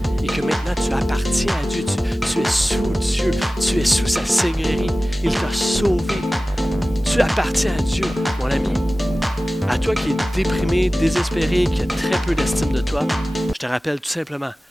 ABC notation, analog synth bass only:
X:1
M:4/4
L:1/16
Q:"Swing 16ths" 1/4=124
K:Aphr
V:1 name="Analog synth bass" clef=bass
G,,,2 G,,, z2 F,,, G,,, G,,,4 D,,, z3 G,, | G,,, z G,,, z2 F,,, G,,, G,,,4- G,,, z2 G,,,2- | G,,,2 G,,, z2 F,,, G,,, G,,,4 D,,, z3 D,,, | G,,, z G,,, z2 G,,, G,,, G,,,4- G,,, z2 G,,,2- |
G,,,2 G,,, z2 G,,, G,,, G,,,4 D,,, z3 G,, | G,,, z G,,, z2 G,,, G,,, G,,,4- G,,, z2 G,,,2- | G,,,2 G,,, z2 G,,, G,,, G,,,3 G,,, z4 G,,, |]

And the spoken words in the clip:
et que maintenant tu appartiens à Dieu, tu, es sous Dieu, tu es sous sa seigneurie, il t'a sauvé. Tu appartiens à Dieu. Mon ami, à toi qui es déprimé, désespéré, qui a très peu d'estime de toi, je te rappelle tout simplement